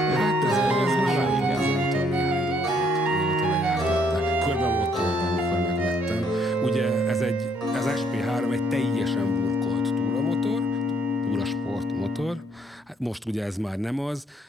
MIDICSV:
0, 0, Header, 1, 5, 480
1, 0, Start_track
1, 0, Key_signature, -5, "minor"
1, 0, Tempo, 721154
1, 334, Time_signature, 6, 3, 24, 8
1, 1294, Tempo, 743494
1, 2254, Tempo, 775194
1, 3214, Tempo, 825309
1, 3694, Tempo, 875912
1, 4174, Tempo, 927357
1, 7943, End_track
2, 0, Start_track
2, 0, Title_t, "Violin"
2, 0, Program_c, 0, 40
2, 0, Note_on_c, 0, 78, 84
2, 102, Note_on_c, 0, 82, 81
2, 112, Note_off_c, 0, 78, 0
2, 338, Note_on_c, 0, 80, 92
2, 348, Note_off_c, 0, 82, 0
2, 465, Note_on_c, 0, 84, 79
2, 475, Note_off_c, 0, 80, 0
2, 577, Note_on_c, 0, 82, 79
2, 587, Note_off_c, 0, 84, 0
2, 713, Note_on_c, 0, 78, 73
2, 723, Note_off_c, 0, 82, 0
2, 818, Note_on_c, 0, 80, 84
2, 828, Note_off_c, 0, 78, 0
2, 936, Note_off_c, 0, 80, 0
2, 940, Note_on_c, 0, 78, 71
2, 1055, Note_off_c, 0, 78, 0
2, 1061, Note_on_c, 0, 73, 85
2, 1175, Note_off_c, 0, 73, 0
2, 1185, Note_on_c, 0, 77, 70
2, 1286, Note_off_c, 0, 77, 0
2, 1290, Note_on_c, 0, 75, 86
2, 1338, Note_off_c, 0, 75, 0
2, 1416, Note_on_c, 0, 78, 75
2, 1529, Note_on_c, 0, 77, 74
2, 1539, Note_off_c, 0, 78, 0
2, 1660, Note_on_c, 0, 78, 81
2, 1669, Note_off_c, 0, 77, 0
2, 1765, Note_on_c, 0, 80, 86
2, 1775, Note_off_c, 0, 78, 0
2, 2008, Note_on_c, 0, 82, 80
2, 2018, Note_off_c, 0, 80, 0
2, 2254, Note_on_c, 0, 80, 85
2, 2263, Note_off_c, 0, 82, 0
2, 2372, Note_off_c, 0, 80, 0
2, 2381, Note_on_c, 0, 78, 70
2, 2485, Note_off_c, 0, 78, 0
2, 2489, Note_on_c, 0, 76, 81
2, 2723, Note_off_c, 0, 76, 0
2, 2727, Note_on_c, 0, 77, 83
2, 2955, Note_off_c, 0, 77, 0
2, 2959, Note_on_c, 0, 79, 77
2, 3200, Note_off_c, 0, 79, 0
2, 3203, Note_on_c, 0, 81, 76
2, 3446, Note_on_c, 0, 77, 68
2, 3454, Note_off_c, 0, 81, 0
2, 3684, Note_off_c, 0, 77, 0
2, 3687, Note_on_c, 0, 75, 76
2, 3806, Note_off_c, 0, 75, 0
2, 3818, Note_on_c, 0, 73, 64
2, 3930, Note_off_c, 0, 73, 0
2, 3933, Note_on_c, 0, 72, 67
2, 4644, Note_off_c, 0, 72, 0
2, 4654, Note_on_c, 0, 70, 55
2, 6991, Note_off_c, 0, 70, 0
2, 7943, End_track
3, 0, Start_track
3, 0, Title_t, "Recorder"
3, 0, Program_c, 1, 74
3, 0, Note_on_c, 1, 66, 62
3, 337, Note_on_c, 1, 68, 73
3, 347, Note_off_c, 1, 66, 0
3, 1051, Note_off_c, 1, 68, 0
3, 1055, Note_on_c, 1, 65, 55
3, 1754, Note_off_c, 1, 65, 0
3, 1768, Note_on_c, 1, 66, 73
3, 2298, Note_off_c, 1, 66, 0
3, 2494, Note_on_c, 1, 67, 59
3, 3218, Note_on_c, 1, 65, 62
3, 3227, Note_off_c, 1, 67, 0
3, 3930, Note_off_c, 1, 65, 0
3, 3933, Note_on_c, 1, 69, 49
3, 4287, Note_off_c, 1, 69, 0
3, 4658, Note_on_c, 1, 61, 51
3, 6995, Note_off_c, 1, 61, 0
3, 7943, End_track
4, 0, Start_track
4, 0, Title_t, "Harpsichord"
4, 0, Program_c, 2, 6
4, 0, Note_on_c, 2, 51, 47
4, 0, Note_on_c, 2, 58, 44
4, 0, Note_on_c, 2, 63, 39
4, 0, Note_on_c, 2, 70, 48
4, 301, Note_off_c, 2, 58, 0
4, 308, Note_off_c, 2, 63, 0
4, 309, Note_on_c, 2, 56, 48
4, 311, Note_off_c, 2, 70, 0
4, 312, Note_off_c, 2, 51, 0
4, 321, Note_on_c, 2, 63, 42
4, 330, Note_on_c, 2, 72, 43
4, 337, Note_on_c, 2, 48, 52
4, 1020, Note_off_c, 2, 56, 0
4, 1026, Note_off_c, 2, 63, 0
4, 1029, Note_off_c, 2, 48, 0
4, 1030, Note_off_c, 2, 72, 0
4, 1037, Note_on_c, 2, 65, 41
4, 1047, Note_on_c, 2, 68, 45
4, 1057, Note_on_c, 2, 49, 47
4, 1738, Note_off_c, 2, 65, 0
4, 1743, Note_off_c, 2, 49, 0
4, 1743, Note_off_c, 2, 68, 0
4, 1743, Note_on_c, 2, 58, 43
4, 1749, Note_on_c, 2, 63, 42
4, 1763, Note_on_c, 2, 66, 45
4, 1769, Note_on_c, 2, 51, 47
4, 2456, Note_off_c, 2, 58, 0
4, 2461, Note_off_c, 2, 63, 0
4, 2463, Note_on_c, 2, 58, 46
4, 2467, Note_off_c, 2, 51, 0
4, 2468, Note_off_c, 2, 66, 0
4, 2475, Note_on_c, 2, 61, 40
4, 2483, Note_on_c, 2, 67, 41
4, 2495, Note_on_c, 2, 40, 49
4, 3178, Note_off_c, 2, 58, 0
4, 3181, Note_on_c, 2, 57, 42
4, 3184, Note_off_c, 2, 61, 0
4, 3188, Note_off_c, 2, 67, 0
4, 3191, Note_off_c, 2, 40, 0
4, 3192, Note_on_c, 2, 60, 39
4, 3198, Note_on_c, 2, 63, 43
4, 3208, Note_on_c, 2, 41, 39
4, 3905, Note_off_c, 2, 41, 0
4, 3926, Note_on_c, 2, 45, 46
4, 4622, Note_off_c, 2, 57, 0
4, 4627, Note_off_c, 2, 60, 0
4, 4629, Note_off_c, 2, 63, 0
4, 4634, Note_off_c, 2, 45, 0
4, 4655, Note_on_c, 2, 46, 41
4, 4687, Note_on_c, 2, 58, 40
4, 4724, Note_on_c, 2, 61, 36
4, 4762, Note_on_c, 2, 65, 41
4, 4799, Note_on_c, 2, 73, 36
4, 6992, Note_off_c, 2, 46, 0
4, 7024, Note_off_c, 2, 58, 0
4, 7061, Note_off_c, 2, 61, 0
4, 7099, Note_off_c, 2, 65, 0
4, 7136, Note_off_c, 2, 73, 0
4, 7943, End_track
5, 0, Start_track
5, 0, Title_t, "Cello"
5, 0, Program_c, 3, 42
5, 0, Note_on_c, 3, 51, 65
5, 338, Note_off_c, 3, 51, 0
5, 344, Note_on_c, 3, 48, 66
5, 1045, Note_off_c, 3, 48, 0
5, 1060, Note_on_c, 3, 49, 60
5, 1757, Note_off_c, 3, 49, 0
5, 1776, Note_on_c, 3, 51, 66
5, 2481, Note_off_c, 3, 51, 0
5, 2496, Note_on_c, 3, 40, 63
5, 3202, Note_off_c, 3, 40, 0
5, 3217, Note_on_c, 3, 41, 62
5, 3935, Note_on_c, 3, 45, 51
5, 3943, Note_off_c, 3, 41, 0
5, 4655, Note_off_c, 3, 45, 0
5, 4658, Note_on_c, 3, 46, 54
5, 6995, Note_off_c, 3, 46, 0
5, 7943, End_track
0, 0, End_of_file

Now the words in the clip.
Hát ez már látott igen. ez a motor néhány dolgot, mióta legyártották. Körbe volt törve, amikor megvettem. Ugye ez egy, ez SP3 egy teljesen burkolt túramotor, túrasport motor. Hát most ugye ez már nem az.